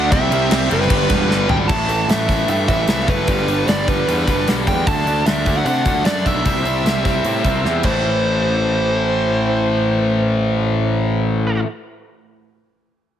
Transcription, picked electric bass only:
0.12 0.29 C2 loud
0.31 0.49 C2 loud
0.50 0.68 C2 loud
0.70 0.88 F#1 medium
0.90 1.08 G1 loud
1.10 1.28 E1 loud
1.29 1.47 G1 loud
1.49 1.67 G#1 medium
1.69 2.05 A1 medium
2.08 2.44 A1 medium
2.48 2.66 G2 loud
2.69 2.86 A1 medium
2.88 3.06 C2 medium
3.08 3.26 F#1 medium
3.28 3.63 G1 loud
3.67 4.02 G1 medium
4.07 4.25 E2 medium
4.27 4.45 G1 medium
4.46 4.64 B1 medium
4.67 4.85 E2 medium
4.87 5.22 D2 medium
5.26 5.61 D2 medium
5.65 5.83 C3 loud
5.86 6.03 D2 medium
6.05 6.23 F#2 medium
6.26 6.43 B1 medium
6.46 6.81 C2 medium
6.84 7.20 C2 medium
7.24 7.42 A2 medium
7.44 7.62 C2 medium
7.63 7.82 E2 medium
7.84 11.59 A1 medium

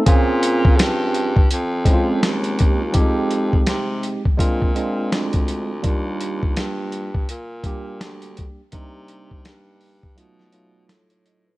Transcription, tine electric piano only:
0.06 1.32 C4 medium
0.06 1.32 C#4 medium
0.06 1.32 F4 loud
0.06 1.31 G#4 medium
1.85 2.81 G#3 medium
1.85 2.82 C4 medium
1.85 2.82 C#4 medium
1.85 1.95 E4 medium
1.94 2.26 F4 medium
2.22 2.56 G#4 medium
2.58 2.79 G4 medium
2.79 3.14 F4 medium
2.93 3.01 G3 medium
2.93 4.19 C4 medium
2.93 4.20 D#4 medium
2.93 4.20 G4 loud
2.99 4.23 G#3 medium
4.37 4.70 G#3 medium
4.37 4.70 C4 medium
4.37 4.71 D4 medium
4.37 4.71 F4 medium
4.75 5.71 G#3 medium
4.75 5.71 C4 medium
4.75 5.71 D4 medium
4.75 5.72 F4 medium
5.83 7.09 G3 medium
5.83 7.09 A#3 medium
5.83 7.10 D4 medium
5.83 7.10 F4 medium
7.64 8.60 G3 medium
7.64 8.60 A#3 medium
7.64 8.61 D4 medium
7.64 8.61 G4 medium
8.72 9.98 G3 medium
8.72 9.99 A#3 medium
8.72 9.99 D4 medium
8.72 9.99 D#4 medium
10.15 10.48 F#3 medium
10.15 10.49 A3 medium
10.15 10.49 D#4 medium
10.15 10.49 F4 medium
10.52 11.48 F#3 medium
10.52 11.49 A3 medium
10.52 11.49 D#4 medium
10.52 11.49 F4 medium
10.90 11.10 A4 medium
11.11 11.25 C#5 medium
11.26 11.47 D#5 medium
11.46 11.57 B4 medium

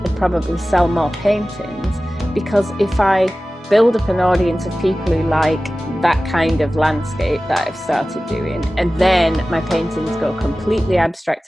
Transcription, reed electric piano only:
0.00 0.39 G#4 medium
0.07 1.10 G#3 medium
0.07 1.10 A3 soft
0.07 1.10 C#4 soft
0.07 1.10 D#4 medium
0.78 1.12 B2 medium
0.78 1.15 B3 medium
1.14 2.18 C#3 medium
1.14 2.24 C#4 medium
2.21 3.96 B2 medium
2.21 3.24 G#3 soft
2.21 3.24 B3 medium
2.21 3.25 D4 medium
4.35 4.96 E3 medium
4.35 6.46 G3 soft
4.35 6.46 B3 soft
4.35 5.41 C4 medium
4.35 5.01 E4 loud
4.99 5.06 C#4 medium
5.06 5.24 D3 medium
5.06 5.22 D4 medium
5.42 6.11 C3 medium
5.42 6.13 C4 medium
6.14 6.41 C3 medium
6.14 6.43 C4 medium
6.43 6.50 A#3 medium
6.50 7.27 B2 medium
6.50 6.97 F3 medium
6.50 6.97 A3 soft
6.50 6.97 B3 medium
6.50 6.97 E4 medium
7.92 8.24 F3 medium
7.92 8.25 A3 soft
7.92 8.25 B3 soft
7.92 8.25 E4 medium
8.30 8.63 G#3 medium
8.30 8.96 G#4 medium
8.64 9.11 G#3 medium
8.64 8.99 A3 soft
8.64 9.12 C#4 medium
8.64 9.12 D#4 medium
9.00 9.33 A2 medium
9.00 9.36 A3 medium
9.36 9.69 B2 medium
9.36 9.68 B3 medium
9.71 9.98 A2 medium
9.71 10.00 A3 loud
9.98 10.06 G#3 medium
10.07 10.41 A2 medium
10.07 10.41 A3 medium
10.41 10.69 G#3 medium
10.41 10.74 A3 soft
10.41 10.74 C#4 soft
10.41 10.75 D#4 medium
10.41 10.69 G#4 medium
10.70 10.77 G#3 medium
10.77 11.06 A2 medium
10.77 11.06 A3 medium
10.77 11.06 C4 soft
10.77 11.06 F4 medium

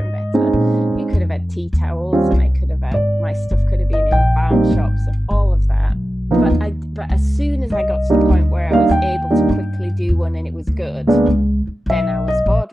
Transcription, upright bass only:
0.00 0.52 G#2 medium
0.53 0.91 A#2 medium
0.95 muted upright bass stroke soft
1.13 1.71 F2 medium
1.73 2.31 D#2 medium
2.32 2.90 C2 medium
2.92 3.50 G#1 medium
3.51 4.10 G1 medium
4.11 4.69 A#1 medium
4.71 5.29 G#1 medium
5.31 5.89 G1 medium
5.90 6.48 B1 medium
6.51 7.09 D#2 medium
7.10 7.68 C#2 medium
7.70 8.28 C2 medium
8.30 8.88 D2 medium
8.89 9.47 D#2 medium
9.49 10.07 G2 medium
10.09 10.66 E2 medium
10.67 11.25 D2 medium
11.27 11.65 C#2 medium
11.67 muted upright bass stroke soft
11.86 12.44 B1 medium
12.46 12.64 A#1 medium

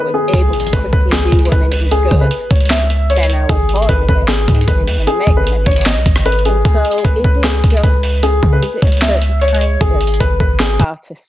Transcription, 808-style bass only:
0.34 0.52 C#2 loud
0.73 0.92 C#2 loud
0.93 1.31 C#2 loud
1.32 1.51 C#2 loud
1.52 2.09 C#2 loud
2.11 2.30 C#3 loud
2.51 3.45 C#2 loud
3.49 3.87 G#1 loud
3.89 4.08 G#1 loud
4.09 4.46 G#1 loud
4.48 4.67 G#2 loud
4.68 4.89 G#1 loud
4.87 4.99 D#2 medium
4.97 5.07 G#1 medium
5.27 5.48 G#1 loud
5.47 5.58 A1 loud
5.57 5.66 G#1 loud
5.66 5.98 G#1 loud
5.96 6.05 B1 loud
6.06 6.63 G#1 loud
6.65 6.84 C#2 loud
7.05 7.24 C#2 loud
7.24 7.62 C#2 loud
7.64 7.83 C#2 loud
7.84 8.40 C#2 loud
8.43 8.62 C#3 loud
8.82 9.77 C#2 loud
9.81 10.19 G#1 loud
10.20 10.39 G#1 loud
10.40 10.78 G#1 loud
10.80 10.85 G#2 loud

